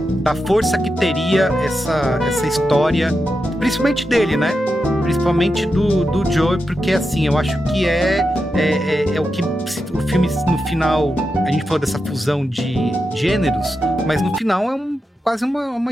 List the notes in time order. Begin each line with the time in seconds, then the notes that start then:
Already playing: E3 E4 E5
0.09 B1, high conga, low conga, maracas
0.26 D#3 D#4 D#5, high conga, maracas
0.44 A3 A4 A5, high conga
0.61 E2 F#3 F#4 F#5, high conga, maracas
0.79 high conga, maracas
0.97 B2 B3 B4 E5, high conga, maracas
1.15 high conga, maracas
1.32 D3 D4 D5, high conga, maracas
1.49 B1 B3 B4 C5 B5, maracas
1.67 B4, high conga, maracas
1.85 E3 D4 E4 E5, high conga, maracas
2.03 B1 D3 D4 G4 D5, high conga, maracas
2.20 B3 B4 B5, high conga, maracas
2.38 A4, high conga, maracas
2.55 D3 D4 D5, high conga, maracas
2.73 F3 F4 F5, high conga, maracas
2.90 E2, high conga, low conga, maracas
3.08 D3 D4 D5, high conga, low conga, maracas
3.25 B1 B3 B4 B5, high conga, maracas
3.43 A1 E3 E4 E5, high conga, maracas
3.61 B4, high conga, maracas
3.78 C3 C4 C5, high conga, maracas
3.96 E4, high conga, maracas
4.13 E3 E4 G4 E5, high conga, maracas
4.31 A2 C4 B4 C5 C6, high conga, maracas
4.49 C5, high conga, maracas
4.67 G3 G4 G5, high conga, maracas
4.83 D2 E3 E4 G4 E5, high conga, maracas
5.02 C4 F4 C5 C6, high conga, maracas
5.19 high conga, maracas
5.36 F3 F4 F5, high conga
5.54 A3 A4 A5, high conga, maracas
5.72 G1, high conga, low conga, maracas
5.89 D3 D4 D5, high conga, low conga, maracas
6.07 F1 B3 B4 B5, high conga
6.24 G1 F3 F4 F5, high conga, maracas
6.42 high conga, maracas
6.60 high conga, maracas
6.77 F#3 A3 B3, high conga
6.95 high conga, maracas
7.12 D2, high conga, maracas
7.30 F#3 A3 B3, high conga, maracas
7.48 E5, high conga, maracas
7.65 C2 D#5, high conga, maracas
7.83 D5, maracas
8.00 E3 B3 D4 E5, high conga, maracas
8.18 F#5, high conga
8.36 D5, high conga, maracas
8.53 G2 E3 B3 D4 C5, high conga, low conga, maracas
8.71 B4, high conga, low conga, maracas
8.89 A4, high conga
9.06 G2 C5, high conga, maracas
9.24 C#5, high conga, maracas
9.38 F#3 C#5, high conga, maracas
9.42 A3 B3 D5
9.59 high conga, maracas
9.77 high conga, maracas
9.94 D2 C5, high conga, maracas
10.12 F#3 A3 B3 B4, high conga, maracas
10.24 D5
10.29 high conga
10.36 F#5
10.47 C2 A5, high conga, maracas
10.65 G5, maracas
10.82 E3 B3 D4 F#5, high conga, maracas
11.00 high conga
11.17 A5, high conga, maracas
11.34 G2 F#5, high conga, low conga, maracas
11.52 G5, high conga, low conga, maracas
11.70 C6, high conga, maracas
11.87 G2, high conga, maracas
12.05 high conga, maracas
12.22 high conga, maracas
12.41 high conga
12.58 high conga, maracas
12.75 G2 F#3 A3 B3, high conga, maracas
12.93 F#5, maracas
13.11 A4, high conga, maracas
13.28 C2 D5, high conga, maracas
13.46 F#5, high conga, maracas
13.60 D#5, high conga, maracas
13.65 E5
13.81 E3 B3 D4 F#5, high conga, maracas
13.95 F#5, high conga
13.99 G5, maracas
14.16 G2 G#5, high conga, low conga, maracas
14.34 A5, high conga, low conga, maracas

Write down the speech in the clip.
da força que teria essa, essa história, principalmente dele, né? Principalmente do, do Joe, porque assim, eu acho que é, é, é, é o que o filme no final. A gente falou dessa fusão de gêneros, mas no final é um quase uma, uma